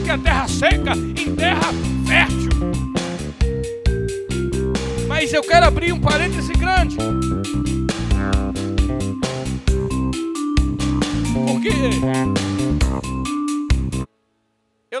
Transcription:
0.00 0.17 C2 medium
0.04 0.36 C4 medium
0.04 closed hi-hat soft
0.26 0.36 F2 medium
0.26 kick medium
0.26 closed hi-hat medium
0.48 0.58 F2 medium
0.48 0.65 D4 medium
0.48 closed hi-hat medium
0.71 0.81 D3 medium
0.71 1.03 E4 medium
0.71 kick medium
0.71 closed hi-hat medium
0.82 1.04 F2 medium
0.93 closed hi-hat medium
1.04 1.14 C2 medium
1.16 1.32 D4 medium
1.16 snare soft
1.16 closed hi-hat medium
1.26 1.37 F2 medium
1.37 1.57 F2 medium
1.37 1.70 E4 medium
1.37 closed hi-hat medium
1.61 snare loud
1.61 closed hi-hat medium
1.71 1.81 E2 medium
1.83 2.22 C2 medium
1.83 1.99 C4 medium
1.83 closed hi-hat soft
2.06 2.22 C4 medium
2.06 closed hi-hat medium
2.28 2.57 C2 medium
2.28 2.44 E4 medium
2.28 closed hi-hat soft
2.51 2.67 D4 medium
2.51 kick medium
2.51 closed hi-hat medium
2.61 2.71 F3 medium
2.73 2.83 C2 medium
2.73 3.05 C4 medium
2.73 closed hi-hat soft
2.95 3.15 F3 medium
2.95 snare loud
2.95 closed hi-hat medium
3.19 3.28 D2 medium
3.19 closed hi-hat soft
3.41 3.60 C2 medium
3.41 3.72 A#4 medium
3.41 kick medium
3.41 closed hi-hat medium
3.64 closed hi-hat soft
3.86 4.05 A#1 medium
3.86 4.18 G4 medium
3.86 kick medium
3.86 closed hi-hat medium
4.08 closed hi-hat medium
4.29 4.49 C2 medium
4.29 4.47 F4 medium
4.29 closed hi-hat medium
4.52 4.91 C2 medium
4.52 4.69 G4 medium
4.52 closed hi-hat medium
4.75 5.07 A#4 medium
4.75 snare loud
4.75 closed hi-hat medium
4.96 5.16 A#1 medium
4.96 closed hi-hat medium
5.20 5.36 A#4 medium
5.20 closed hi-hat medium
5.42 5.74 G4 medium
5.42 closed hi-hat medium
5.53 5.73 C2 medium
5.65 kick medium
5.65 closed hi-hat medium
5.87 6.45 C2 medium
5.87 closed hi-hat medium
6.10 6.26 G4 medium
6.10 snare medium
6.10 closed hi-hat medium
6.32 6.64 C4 medium
6.32 closed hi-hat soft
6.54 6.64 C2 medium
6.54 kick medium
6.54 closed hi-hat medium
6.77 6.86 C2 medium
6.77 6.93 D4 medium
6.77 kick medium
6.77 closed hi-hat medium
6.98 7.08 A2 medium
6.98 7.31 E4 medium
6.98 closed hi-hat medium
7.10 7.33 C2 medium
7.22 closed hi-hat medium
7.31 7.42 G2 medium
7.44 7.60 D4 medium
7.44 closed hi-hat medium
7.54 7.64 C2 medium
7.65 7.85 C2 medium
7.65 7.98 E4 medium
7.65 closed hi-hat medium
7.89 snare medium
7.89 closed hi-hat medium
7.98 8.09 A#1 medium
8.11 8.50 G2 medium
8.11 8.27 C4 medium
8.11 kick medium
8.11 closed hi-hat medium
8.33 8.50 C4 medium
8.33 kick loud
8.33 closed hi-hat medium
8.55 8.84 G2 medium
8.55 8.72 E4 medium
8.55 snare soft
8.55 closed hi-hat medium
8.78 8.94 D4 medium
8.78 kick medium
8.78 closed hi-hat medium
8.89 8.99 C3 medium
9.00 9.10 G2 medium
9.00 9.32 C4 medium
9.00 closed hi-hat medium
9.22 9.42 C3 medium
9.22 snare medium
9.22 closed hi-hat medium
9.45 9.55 C2 medium
9.45 closed hi-hat medium
9.67 9.87 C2 medium
9.67 9.84 G4 medium
9.67 kick medium
9.67 closed hi-hat medium
9.67 shaker medium
9.90 10.10 C2 medium
9.90 10.06 C4 medium
9.90 closed hi-hat soft
10.13 10.29 E4 medium
10.13 closed hi-hat medium
10.35 10.66 D4 medium
10.35 closed hi-hat medium
10.35 shaker soft
10.57 10.77 C2 medium
10.57 kick medium
10.57 closed hi-hat medium
10.57 shaker soft
10.79 10.98 C2 medium
10.79 10.96 D4 medium
10.79 snare soft
10.79 closed hi-hat medium
11.02 11.18 D4 medium
11.02 snare medium
11.02 closed hi-hat medium
11.13 11.32 A1 medium
11.25 11.56 A#3 medium
11.25 closed hi-hat medium
11.25 shaker soft
11.35 11.55 C3 medium
11.47 closed hi-hat medium
11.47 shaker soft
11.69 11.98 C2 medium
11.69 12.01 C4 medium
11.69 closed hi-hat medium
11.91 closed hi-hat medium
11.91 shaker soft
12.02 12.22 C3 medium
12.14 12.30 C4 medium
12.14 closed hi-hat medium
12.25 12.54 G2 medium
12.36 12.68 D4 medium
12.36 snare loud
12.36 closed hi-hat medium
12.36 shaker soft
12.58 12.68 C3 medium
12.58 closed hi-hat medium
12.70 12.79 D2 medium
12.81 13.00 C2 loud
12.81 kick medium
12.81 closed hi-hat medium
12.81 shaker medium
13.03 13.22 C2 medium
13.03 13.19 C4 medium
13.03 closed hi-hat medium
13.25 13.57 D4 medium
13.25 closed hi-hat medium
13.48 closed hi-hat medium
13.48 shaker soft
13.70 13.90 C2 medium
13.70 kick loud
13.70 closed hi-hat medium
13.70 shaker soft
13.92 14.06 C2 medium
13.92 14.06 C4 medium
13.92 closed hi-hat medium

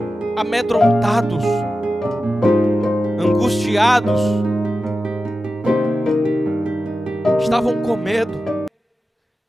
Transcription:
0.00 0.81 F2 soft
0.00 1.01 G#3 soft
0.00 0.40 D4 soft
0.00 1.18 D4 soft
0.00 1.19 F4 soft
0.00 0.20 G#4 soft
0.00 0.79 G#4 medium
0.00 0.78 A#4 medium
0.21 0.61 G#4 soft
0.41 1.22 D4 soft
0.62 1.42 G#4 soft
0.74 0.81 D#5 medium
0.81 1.62 A#2 medium
0.81 2.39 G#4 medium
0.81 2.00 D5 medium
0.81 2.05 F5 medium
1.02 2.43 G#3 soft
1.23 2.38 D4 soft
1.43 1.82 G#4 medium
1.62 2.41 F2 medium
1.83 2.38 G#4 soft
2.02 2.23 C3 soft
2.02 2.43 D5 medium
2.23 2.43 A#2 soft
2.42 3.22 G#2 medium
2.42 5.61 F3 medium
2.42 2.63 G#3 soft
2.42 3.23 D#4 soft
2.42 2.83 D#4 soft
2.42 3.23 F4 soft
2.42 3.04 G4 medium
2.42 2.80 C5 medium
2.64 4.23 G#3 soft
2.83 3.63 D#4 soft
2.83 3.20 C5 medium
3.04 3.44 G4 soft
3.24 4.02 G#2 medium
3.24 4.81 D#4 soft
3.24 4.81 F4 soft
3.24 4.05 C5 medium
3.44 3.83 G4 soft
3.64 4.44 D#4 soft
3.84 4.64 G4 soft
4.04 4.82 G#2 medium
4.04 5.63 G4 soft
4.04 5.63 C5 soft
4.04 5.22 D#5 medium
4.24 5.65 G#3 soft
4.45 5.25 D#4 soft
4.65 5.04 G4 soft
4.83 5.60 G#2 soft
5.05 5.43 G4 soft
5.25 5.66 D#4 soft
5.44 5.60 G4 soft
5.64 6.45 C3 medium
5.64 8.68 D#3 soft
5.64 5.83 A#3 soft
5.64 6.05 D#4 soft
5.64 6.24 G4 medium
5.64 6.07 C5 medium
5.69 6.06 D#4 soft
5.69 6.06 G4 medium
5.84 7.45 A#3 soft
6.06 6.85 D#4 soft
6.06 7.64 D#4 soft
6.06 7.25 G4 soft
6.06 7.26 A#4 medium
6.25 6.64 G4 medium
6.46 7.27 G2 soft
6.66 7.05 G4 soft
6.86 7.67 D#4 soft
7.06 7.87 G4 soft
7.25 8.07 C3 medium
7.25 8.68 G4 medium
7.25 8.68 A#4 medium
7.25 8.42 D#5 medium
7.46 8.68 A#3 soft
7.68 8.46 D#4 soft
7.88 8.28 G4 medium
8.08 8.68 G2 soft
8.29 8.66 G4 soft
8.46 8.68 D#4 soft
8.46 8.68 D5 medium

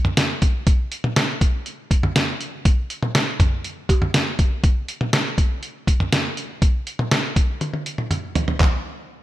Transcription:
0.05 mid tom loud
0.17 snare loud
0.17 closed hi-hat medium
0.42 kick loud
0.42 closed hi-hat medium
0.67 kick loud
0.67 closed hi-hat medium
0.92 closed hi-hat medium
1.04 mid tom medium
1.16 snare loud
1.16 closed hi-hat medium
1.41 kick loud
1.41 closed hi-hat medium
1.66 closed hi-hat medium
1.91 kick medium
1.91 closed hi-hat medium
2.03 mid tom loud
2.16 snare loud
2.16 closed hi-hat medium
2.41 closed hi-hat medium
2.65 kick loud
2.65 closed hi-hat medium
2.90 closed hi-hat medium
3.03 mid tom medium
3.15 snare loud
3.15 closed hi-hat medium
3.40 kick loud
3.40 closed hi-hat medium
3.40 mid tom loud
3.64 closed hi-hat medium
3.89 kick medium
3.89 closed hi-hat medium
3.89 cowbell medium
4.02 mid tom loud
4.14 snare loud
4.14 closed hi-hat medium
4.39 kick medium
4.39 closed hi-hat medium
4.64 kick loud
4.64 closed hi-hat medium
4.88 closed hi-hat medium
5.01 mid tom medium
5.13 snare loud
5.13 closed hi-hat medium
5.38 kick medium
5.38 closed hi-hat medium
5.63 closed hi-hat medium
5.87 kick medium
5.87 closed hi-hat medium
6.00 mid tom medium
6.12 snare loud
6.12 closed hi-hat medium
6.37 closed hi-hat medium
6.62 kick loud
6.62 closed hi-hat medium
6.87 closed hi-hat medium
6.99 mid tom medium
7.11 snare loud
7.11 closed hi-hat medium
7.36 kick medium
7.36 closed hi-hat medium
7.61 closed hi-hat medium
7.61 high tom medium
7.73 high tom medium
7.86 closed hi-hat medium
7.98 mid tom medium
8.11 closed hi-hat medium
8.11 mid tom medium
8.35 closed hi-hat medium
8.35 floor tom loud
8.48 floor tom medium
8.60 kick loud
8.60 clap medium
8.60 floor tom loud

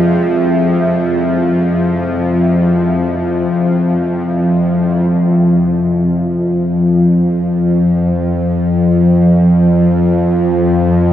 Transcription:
0.00 5.08 F2 medium
0.00 5.07 F3 medium
0.00 5.10 C4 medium
0.00 5.10 F4 medium
0.00 5.09 G#4 medium
0.00 5.14 E5 medium
5.08 11.12 F2 medium
5.08 11.12 F3 medium

